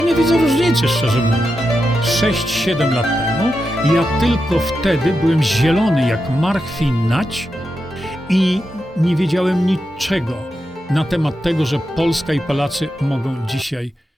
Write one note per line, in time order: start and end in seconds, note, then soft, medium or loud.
0.07 0.54 A#1 loud
0.07 0.54 A#2 loud
0.07 1.04 A#3 medium
0.07 1.04 D4 medium
0.07 0.17 G4 medium
0.07 1.05 G4 medium
0.07 0.34 A#4 loud
0.07 0.33 A#4 loud
0.11 0.51 A#2 medium
0.11 0.35 A#5 loud
0.34 0.42 G4 medium
0.34 0.57 A4 loud
0.34 0.59 A4 loud
0.34 0.44 A5 loud
0.59 1.02 A#1 medium
0.59 1.03 A#2 medium
0.59 1.00 A#2 medium
0.59 0.67 G4 medium
0.59 0.82 A#4 loud
0.59 0.83 A#4 loud
0.59 0.83 A#5 loud
0.83 0.91 G4 medium
0.83 0.96 C5 loud
0.83 0.95 C5 medium
0.83 0.96 C6 loud
0.96 1.07 D5 loud
0.96 1.08 D5 medium
0.96 1.08 D6 loud
1.06 1.52 A#1 loud
1.06 1.49 A#2 medium
1.06 1.52 A#2 loud
1.06 2.02 C4 medium
1.06 1.16 C4 medium
1.06 2.03 G4 medium
1.06 1.31 E5 loud
1.06 1.33 E5 loud
1.06 1.33 E6 loud
1.32 1.40 C4 medium
1.32 1.37 G5 loud
1.32 1.44 G5 medium
1.32 1.45 G6 loud
1.44 1.49 F5 medium
1.44 1.56 F5 loud
1.44 1.51 F6 loud
1.56 2.01 A#1 medium
1.56 2.01 A#2 loud
1.56 1.98 A#2 medium
1.56 1.64 C4 medium
1.56 1.69 E5 loud
1.56 1.63 E6 loud
1.69 1.74 D5 loud
1.69 1.81 D5 loud
1.69 1.82 D6 loud
1.81 1.89 C4 medium
1.81 1.93 C5 loud
1.81 1.94 C5 medium
1.81 1.94 C6 loud
1.93 2.06 A#4 medium
1.93 2.06 A#4 loud
1.93 2.07 A#5 loud
2.02 2.49 A1 loud
2.02 2.99 A3 medium
2.02 3.00 C4 medium
2.02 3.01 F4 medium
2.02 2.30 D5 loud
2.02 2.31 D6 loud
2.06 2.49 A2 loud
2.06 2.47 A2 medium
2.06 2.15 F4 medium
2.06 2.29 D5 loud
2.30 2.38 F4 medium
2.30 2.54 C5 loud
2.30 2.54 C5 medium
2.30 2.55 C6 loud
2.54 2.98 A1 medium
2.54 2.95 A2 medium
2.54 2.99 A2 medium
2.54 2.63 F4 medium
2.54 2.79 D5 loud
2.54 2.78 D5 loud
2.54 2.79 D6 loud
2.80 2.88 F4 medium
2.80 2.85 E5 loud
2.80 2.91 E5 medium
2.80 2.92 E6 loud
2.92 3.03 F5 medium
2.92 3.04 F5 loud
2.92 2.97 F6 loud
3.00 3.47 A1 loud
3.00 3.47 A2 loud
3.00 3.97 A3 medium
3.00 3.98 C#4 medium
3.00 3.11 C#4 medium
3.00 3.99 E4 medium
3.00 3.27 G5 loud
3.00 3.28 G6 loud
3.05 3.45 A2 medium
3.05 3.29 G5 loud
3.27 3.37 C#4 medium
3.27 3.39 E5 medium
3.27 3.41 E5 loud
3.27 3.41 E6 loud
3.40 3.52 D5 medium
3.40 3.53 D5 loud
3.40 3.45 D6 loud
3.53 3.97 A1 medium
3.53 3.97 A2 loud
3.53 3.94 A2 medium
3.53 3.62 C#4 medium
3.53 3.64 C#5 medium
3.53 3.66 C#5 loud
3.53 3.65 C#6 loud
3.65 3.77 D5 medium
3.65 3.78 D5 loud
3.65 3.78 D6 loud
3.77 3.86 C#4 medium
3.77 3.89 E5 medium
3.77 3.90 E5 loud
3.77 3.90 E6 loud
3.89 4.01 C#5 medium
3.89 4.02 C#5 loud
3.89 4.03 C#6 loud
3.98 4.96 A3 medium
3.98 4.97 D4 medium
3.98 4.10 D4 medium
3.98 4.97 F4 medium
3.98 4.25 A4 loud
3.98 4.26 A5 loud
4.02 4.46 D2 loud
4.02 4.43 D2 medium
4.02 4.26 A4 loud
4.27 4.35 D4 medium
4.27 4.50 D5 medium
4.27 4.35 D5 loud
4.27 4.52 D6 loud
4.51 4.95 D2 medium
4.51 4.92 D2 medium
4.51 4.95 D2 medium
4.51 4.59 D4 medium
4.51 4.74 C5 medium
4.51 4.60 C5 medium
4.51 4.76 C6 loud
4.75 4.84 D4 medium
4.75 4.87 A#4 medium
4.75 4.88 A#4 medium
4.75 4.89 A#5 loud
4.88 5.00 A4 medium
4.88 5.01 A4 medium
4.88 5.01 A5 loud
4.97 5.45 A#3 medium
4.97 5.09 A#3 medium
4.97 5.48 D4 medium
4.97 5.48 F4 medium
4.97 5.25 G5 loud
5.01 5.45 G1 medium
5.01 5.42 G2 medium
5.01 5.45 G2 medium
5.01 5.24 G4 medium
5.01 5.26 G4 medium
5.26 5.34 A#3 medium
5.26 5.38 A#4 loud
5.26 5.38 A#4 medium
5.26 5.31 A#5 medium
5.38 5.50 A4 medium
5.38 5.51 A5 medium
5.46 5.97 A#3 medium
5.46 5.97 C4 medium
5.46 5.99 E4 medium
5.46 5.74 G4 medium
5.46 5.75 G4 medium
5.50 5.95 C2 medium
5.50 5.92 C3 medium
5.50 5.95 C3 medium
5.50 5.59 A#3 medium
5.50 5.76 G5 loud
5.75 5.84 A#3 medium
5.75 6.01 E4 medium
5.75 5.99 E4 medium
5.75 5.83 E5 medium
5.97 7.97 A3 medium
5.97 7.98 C4 medium
5.97 7.98 F4 medium
5.97 7.78 F4 loud
6.01 6.46 F1 medium
6.01 6.43 F2 medium
6.01 6.46 F2 medium
6.01 6.09 A3 medium
6.01 7.74 F4 medium
6.01 7.74 F5 loud
6.27 6.35 A3 medium
6.52 6.96 F1 medium
6.52 6.96 F2 medium
6.52 6.93 F2 medium
6.52 6.60 A3 medium
6.77 6.85 A3 medium
7.02 7.47 F1 medium
7.02 7.44 F2 medium
7.02 7.47 F2 medium
7.02 7.11 A3 medium
7.28 7.36 A3 medium
7.52 7.97 F1 medium
7.52 7.97 F2 medium
7.52 7.94 F2 medium
7.52 7.61 A3 medium
7.52 7.64 C5 medium
7.65 7.76 A#4 medium
7.77 7.86 A3 medium
7.77 7.89 A4 medium
7.90 8.02 G4 medium
8.02 8.49 F1 medium
8.02 8.49 F2 medium
8.02 8.49 F2 soft
8.02 8.49 C4 soft
8.02 8.49 F4 soft
8.02 8.14 A4 medium
8.02 8.49 A5 soft
8.14 8.38 A#4 medium
8.40 8.52 C5 medium
8.52 8.98 C2 soft
8.52 8.99 C2 soft
8.52 9.03 A3 soft
8.52 8.88 C4 soft
8.52 8.89 F4 soft
8.52 9.01 A4 soft
8.52 8.76 D5 medium
8.52 9.01 A5 soft
8.78 9.01 C5 medium
9.02 9.49 F1 medium
9.02 9.49 F2 soft
9.02 9.48 F2 soft
9.02 10.01 D4 soft
9.02 9.51 G4 soft
9.02 9.26 A#4 medium
9.02 9.51 A#5 soft
9.27 9.51 A4 medium
9.51 9.98 G1 soft
9.51 9.98 G2 soft
9.51 9.88 D4 soft
9.51 9.75 G4 medium
9.51 9.88 G4 soft
9.51 10.49 A#4 soft
9.51 10.01 A#5 soft
9.77 10.00 A4 medium
10.01 10.48 E1 medium
10.01 10.48 E2 medium
10.01 10.47 E2 soft
10.01 10.99 C4 soft
10.01 10.25 A#4 medium
10.01 10.99 G5 soft
10.27 10.50 C5 medium
10.51 10.97 F1 soft
10.51 10.97 F2 soft
10.51 10.88 C4 soft
10.51 10.88 G4 soft
10.51 11.01 A4 soft
10.51 10.74 A#4 medium
10.76 10.87 A4 medium
10.89 11.00 G4 medium
11.00 11.47 A#1 medium
11.00 11.47 A#2 medium
11.00 11.46 A#2 soft
11.00 11.50 G3 soft
11.00 11.99 G4 soft
11.00 11.23 A#4 medium
11.00 11.49 G5 soft
11.25 11.48 A4 soft
11.50 11.96 G1 soft
11.50 11.96 G2 medium
11.50 11.96 G2 soft
11.50 11.98 A#3 soft
11.50 11.86 C4 soft
11.50 11.86 G4 soft
11.50 11.62 C5 medium
11.50 11.98 G5 soft
11.63 11.74 A#4 medium
11.75 11.86 A4 medium
11.88 11.99 G4 medium
11.99 12.45 F1 medium
11.99 12.45 F2 medium
11.99 12.45 F2 soft
11.99 12.98 A3 soft
11.99 12.47 F4 soft
11.99 12.11 A4 medium
11.99 12.49 A5 soft
12.12 12.35 A#4 medium
12.37 12.48 C5 medium
12.48 12.95 A1 soft
12.48 12.95 A2 soft
12.48 12.85 C4 soft
12.48 12.97 F4 soft
12.48 12.85 F4 soft
12.48 12.72 D5 medium
12.48 12.98 F5 soft
12.74 12.97 C5 medium
12.98 13.44 C2 medium
12.98 13.45 C2 medium
12.98 13.44 C2 soft
12.98 13.47 G3 soft
12.98 13.47 G4 soft
12.98 13.21 A#4 medium
12.98 13.62 A#5 soft
13.24 13.46 A4 medium
13.48 13.62 E1 medium
13.48 13.62 E2 medium
13.48 13.62 E2 soft
13.48 13.62 G3 soft
13.48 13.62 C4 soft
13.48 13.62 E4 soft
13.48 13.62 G4 medium
13.48 13.62 G4 soft